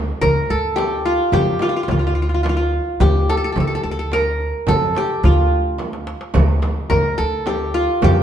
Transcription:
0.00 0.11 D2 medium
0.21 0.44 D2 medium
0.21 0.56 A#4 medium
0.21 frame drum medium
0.21 darbuka dum medium
0.36 darbuka ka soft
0.50 1.16 D2 medium
0.50 1.67 A4 medium
0.76 1.33 G4 medium
0.76 darbuka tek medium
0.76 frame drum medium
1.06 1.62 F4 medium
1.06 darbuka ka soft
1.32 1.55 F2 medium
1.32 2.59 G4 medium
1.32 frame drum medium
1.32 darbuka dum medium
1.59 1.69 F4 medium
1.59 darbuka tek medium
1.59 frame drum medium
1.69 1.76 F4 soft
1.76 1.83 F4 soft
1.83 1.91 F4 soft
1.88 2.77 D2 medium
1.88 1.99 F4 soft
1.88 frame drum medium
1.88 darbuka dum medium
1.99 2.06 F4 soft
2.04 2.15 F4 soft
2.04 darbuka ka soft
2.15 2.22 F4 soft
2.22 2.29 F4 soft
2.29 2.34 F4 soft
2.34 2.43 F4 soft
2.43 2.49 F4 soft
2.43 darbuka tek medium
2.43 frame drum medium
2.49 2.56 F4 soft
2.57 3.91 F4 soft
2.74 darbuka ka soft
3.00 3.45 D2 loud
3.00 4.26 G4 medium
3.00 frame drum medium
3.00 darbuka dum medium
3.29 3.37 A4 medium
3.29 darbuka tek medium
3.37 3.44 A4 medium
3.44 3.52 A4 medium
3.52 3.78 D2 medium
3.52 3.60 A4 soft
3.52 frame drum medium
3.58 3.67 A4 medium
3.58 darbuka dum medium
3.67 3.75 A4 soft
3.71 3.83 A4 medium
3.71 darbuka ka soft
3.83 4.51 D2 medium
3.83 3.91 A4 medium
3.91 3.99 A4 medium
3.99 4.19 A4 medium
4.12 4.74 A#4 medium
4.12 darbuka tek medium
4.12 frame drum medium
4.42 darbuka ka soft
4.67 4.91 F2 medium
4.67 5.86 A4 medium
4.67 frame drum medium
4.67 darbuka dum medium
4.95 6.23 G4 medium
4.95 darbuka tek medium
4.95 frame drum medium
5.23 6.12 D2 medium
5.23 6.60 F4 medium
5.23 frame drum medium
5.23 darbuka dum medium
5.38 darbuka ka soft
5.79 darbuka tek soft
5.79 frame drum medium
5.93 darbuka ka medium
6.07 darbuka tek medium
6.21 darbuka ka medium
6.34 6.80 D2 medium
6.34 frame drum loud
6.34 darbuka dum medium
6.62 darbuka tek medium
6.62 frame drum medium
6.90 7.13 D2 medium
6.90 7.24 A#4 medium
6.90 frame drum medium
6.90 darbuka dum medium
7.18 7.85 D2 medium
7.18 8.23 A4 medium
7.46 8.04 G4 medium
7.46 darbuka tek medium
7.46 frame drum medium
7.74 8.23 F4 medium
8.02 8.23 F2 medium
8.02 8.23 G4 medium
8.02 darbuka dum medium
8.02 frame drum loud

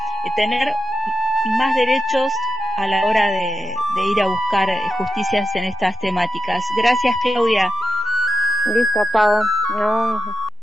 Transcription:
0.00 0.94 G#5 medium
0.92 2.38 A5 medium
2.36 2.59 B5 medium
2.59 2.84 G#5 medium
2.82 3.50 A5 medium
3.76 4.25 D6 medium
4.23 4.69 B5 medium
4.68 4.92 A5 medium
4.91 5.14 F#5 medium
5.13 5.58 G5 medium
6.02 7.40 B5 medium
7.38 7.62 C#6 medium
7.61 7.84 D6 medium
7.82 8.04 F6 medium
8.05 8.29 F#6 medium
8.28 9.17 G#6 medium
9.17 9.42 F#6 medium
9.41 9.66 E6 medium
9.64 9.90 C#6 medium
9.89 10.14 D6 medium
10.12 10.49 C#6 medium

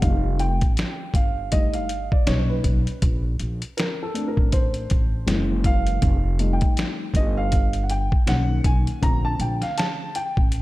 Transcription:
0.01 0.57 F1 loud
0.01 0.54 G3 medium
0.01 0.54 A3 soft
0.01 0.54 D#4 medium
0.01 0.41 F5 medium
0.01 kick loud
0.01 closed hi-hat medium
0.39 1.17 G5 medium
0.39 closed hi-hat medium
0.61 0.76 A1 medium
0.61 kick medium
0.61 closed hi-hat medium
0.77 snare loud
0.77 closed hi-hat medium
1.14 2.07 G1 medium
1.14 1.54 F5 medium
1.14 kick medium
1.14 closed hi-hat medium
1.51 1.86 G3 medium
1.51 1.86 A3 soft
1.51 1.86 D#4 medium
1.51 1.75 D#5 medium
1.51 kick medium
1.51 closed hi-hat medium
1.74 2.13 F5 medium
1.74 closed hi-hat medium
1.89 closed hi-hat medium
2.12 2.28 D5 medium
2.12 kick loud
2.26 2.61 B1 medium
2.26 2.79 A#2 medium
2.26 2.79 C#4 medium
2.26 2.79 D#4 medium
2.26 2.38 C#5 medium
2.26 snare loud
2.26 closed hi-hat medium
2.40 2.48 C#5 medium
2.49 3.20 B4 medium
2.64 2.84 B1 medium
2.64 kick medium
2.64 closed hi-hat medium
2.87 closed hi-hat medium
3.02 3.36 A#1 loud
3.02 kick loud
3.02 closed hi-hat medium
3.40 3.59 A#1 medium
3.40 closed hi-hat medium
3.62 closed hi-hat medium
3.77 4.01 A#4 medium
3.77 snare loud
3.77 closed hi-hat medium
4.03 4.28 A4 medium
4.14 5.23 A3 soft
4.14 5.23 C4 soft
4.14 5.24 D4 medium
4.14 closed hi-hat medium
4.28 4.53 A#4 medium
4.37 4.86 A1 medium
4.37 kick medium
4.52 5.69 C5 medium
4.52 kick medium
4.52 closed hi-hat medium
4.74 closed hi-hat medium
4.90 5.25 A1 medium
4.90 kick medium
4.90 closed hi-hat medium
5.26 5.98 F#1 loud
5.26 5.99 E3 medium
5.26 5.98 G#3 medium
5.26 5.98 A#3 soft
5.26 snare loud
5.26 closed hi-hat loud
5.64 6.55 F5 loud
5.64 kick medium
5.64 closed hi-hat medium
5.87 closed hi-hat medium
6.02 6.57 F1 loud
6.02 kick loud
6.02 closed hi-hat medium
6.39 7.48 G3 soft
6.39 7.48 A3 soft
6.39 7.48 D#4 medium
6.39 closed hi-hat medium
6.53 6.88 G5 medium
6.61 6.76 A1 medium
6.61 kick medium
6.61 closed hi-hat medium
6.77 snare loud
6.77 closed hi-hat medium
7.14 8.07 G1 loud
7.14 7.38 D#5 medium
7.14 kick medium
7.14 closed hi-hat medium
7.38 7.81 F5 medium
7.52 kick medium
7.52 closed hi-hat medium
7.73 closed hi-hat medium
7.83 7.90 F#5 medium
7.90 8.29 G5 medium
7.90 closed hi-hat medium
8.12 kick loud
8.26 8.61 B1 loud
8.26 8.98 D#3 medium
8.26 8.98 A#3 soft
8.26 8.99 C#4 medium
8.26 8.67 F#5 loud
8.26 snare loud
8.26 closed hi-hat loud
8.64 8.84 B1 loud
8.64 9.04 G#5 medium
8.64 kick loud
8.64 closed hi-hat medium
8.87 closed hi-hat medium
9.01 9.36 A#1 loud
9.01 10.10 D3 medium
9.01 10.11 A3 soft
9.01 10.11 C4 medium
9.01 9.25 A#5 loud
9.01 kick loud
9.01 closed hi-hat medium
9.25 9.41 A5 loud
9.40 9.59 A#1 medium
9.40 9.63 G5 medium
9.40 closed hi-hat medium
9.62 9.78 F5 medium
9.62 snare soft
9.62 closed hi-hat medium
9.78 10.16 A5 loud
9.78 snare loud
9.78 closed hi-hat medium
10.15 10.62 G5 loud
10.15 closed hi-hat medium
10.37 10.62 A1 medium
10.37 kick medium
10.52 closed hi-hat medium

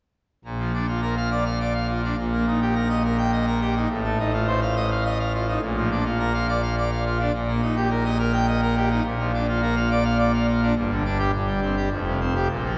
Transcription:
0.45 2.14 A#1 medium
0.45 2.14 A#2 medium
0.59 0.72 F3 medium
0.74 0.86 D4 medium
0.88 1.01 F4 medium
1.02 1.15 A#4 medium
1.17 1.29 F5 medium
1.31 1.44 D5 medium
1.46 1.58 F5 medium
1.60 1.73 D5 medium
1.74 1.87 F5 medium
1.89 2.02 F4 medium
2.04 2.16 D4 medium
2.18 3.87 A#1 medium
2.18 3.87 A#2 medium
2.32 2.45 A#3 soft
2.47 2.60 D#4 medium
2.62 2.74 G4 medium
2.75 2.88 A#4 medium
2.90 3.02 D#5 medium
3.04 3.17 A#4 medium
3.18 3.31 G5 medium
3.32 3.45 D#5 medium
3.46 3.60 A#4 medium
3.61 3.74 G4 medium
3.76 3.88 D#4 medium
3.90 5.58 A1 medium
3.90 5.58 A2 medium
4.04 4.17 A3 soft
4.19 4.32 D#4 medium
4.33 4.46 F4 medium
4.48 4.60 C5 medium
4.62 4.75 F5 medium
4.76 4.89 D#5 medium
4.91 5.04 F5 medium
5.05 5.18 D#5 medium
5.20 5.32 F5 medium
5.34 5.47 F4 medium
5.48 5.60 D#4 medium
5.62 7.30 A#1 medium
5.62 7.30 A#2 medium
5.77 5.89 F3 medium
5.91 6.04 D4 medium
6.06 6.18 F4 medium
6.19 6.32 A#4 medium
6.34 6.47 F5 loud
6.48 6.61 D5 medium
6.63 6.75 F5 medium
6.77 6.90 D5 medium
6.92 7.04 F5 medium
7.06 7.18 F4 medium
7.20 7.32 D4 medium
7.33 9.01 A#1 medium
7.33 9.01 A#2 medium
7.48 7.61 A#3 medium
7.62 7.75 D#4 medium
7.76 7.89 G4 medium
7.91 8.03 A#4 medium
8.05 8.17 D#5 medium
8.19 8.32 A#4 medium
8.33 8.46 G5 medium
8.48 8.60 D#5 medium
8.62 8.75 A#4 medium
8.77 8.89 G4 medium
8.91 9.03 D#4 medium
9.05 10.72 A#1 medium
9.05 10.72 A#2 medium
9.19 9.32 F3 medium
9.34 9.46 D4 medium
9.48 9.61 F4 medium
9.62 9.75 A#4 medium
9.76 9.89 F5 medium
9.91 10.03 D5 medium
10.05 10.17 F5 medium
10.19 10.32 D5 medium
10.34 10.46 F5 medium
10.48 10.60 F4 medium
10.62 10.74 D4 medium
10.76 11.31 G1 medium
10.76 11.31 G2 medium
10.90 11.03 D3 medium
11.05 11.18 D4 medium
11.19 11.31 G4 medium
11.33 11.89 G1 medium
11.33 11.89 G2 medium
11.47 11.60 G3 medium
11.62 11.75 C4 medium
11.77 11.89 G4 medium
11.90 12.48 F1 medium
11.90 12.48 F2 medium
12.06 12.19 C3 medium
12.21 12.34 C4 medium
12.35 12.48 G4 medium
12.50 12.77 A#1 medium
12.50 12.77 A#2 medium
12.65 12.77 F3 soft

